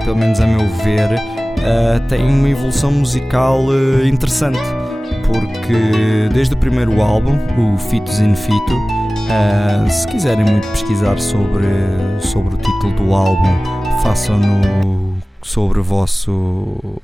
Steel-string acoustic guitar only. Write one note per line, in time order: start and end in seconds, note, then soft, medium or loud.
0.00 0.38 A2 medium
0.00 1.54 A3 medium
0.00 0.16 C#4 medium
0.00 0.74 E4 medium
0.18 1.55 C#4 medium
0.39 1.57 A2 medium
0.75 3.12 E4 medium
0.99 1.35 G#2 medium
1.35 1.57 F#2 medium
1.58 2.15 E2 medium
1.94 2.54 B3 medium
2.17 2.75 E2 medium
2.17 3.92 G#3 medium
2.55 3.35 B3 medium
2.76 3.34 E2 medium
3.13 3.70 G#4 medium
3.35 3.94 E2 medium
3.35 4.30 B3 medium
3.71 3.91 G#4 medium
3.92 4.52 B2 medium
4.30 4.89 D#4 medium
4.52 5.10 B2 medium
4.52 6.28 B3 medium
4.90 5.72 D#4 medium
5.11 5.71 B2 medium
5.49 6.28 F#4 medium
5.72 6.29 B2 medium
5.72 6.08 D#4 medium
6.09 6.29 D#4 medium
6.31 6.89 B2 medium
6.69 7.26 D#4 medium
6.90 7.47 B2 medium
6.90 8.66 B3 medium
7.27 8.07 D#4 medium
7.48 8.06 B2 medium
7.85 8.43 F#4 medium
8.08 8.65 B2 medium
8.08 8.65 D#4 medium
8.44 8.65 F#4 medium
8.66 9.25 A2 medium
9.04 9.16 B3 medium
9.16 9.60 C#4 soft
9.26 9.84 A2 medium
9.26 11.02 A3 medium
9.62 10.43 C#4 medium
9.85 10.42 A2 medium
10.22 10.80 E4 medium
10.43 11.04 A2 medium
10.43 10.63 B3 medium
10.63 11.05 C#4 medium
10.81 11.05 E4 medium
11.03 11.61 E2 medium
11.03 12.21 E3 medium
11.03 11.61 G#3 medium
11.03 11.39 B3 medium
11.03 12.22 G#4 medium
11.40 11.98 B3 medium
11.62 12.23 E2 medium
11.62 12.21 G#3 medium
11.99 12.23 B3 medium
12.22 12.82 A2 medium
12.59 13.20 C#4 medium
12.83 13.43 A2 medium
12.83 13.41 A3 medium
13.21 13.41 C#4 medium
13.44 14.02 B2 medium
13.44 14.83 D#3 medium
13.44 14.02 B3 medium
13.44 13.80 D#4 medium
13.44 14.83 F#4 medium
13.81 14.40 D#4 medium
14.03 14.62 B2 medium
14.03 14.83 B3 medium
14.41 14.83 D#4 medium
14.64 14.83 B2 medium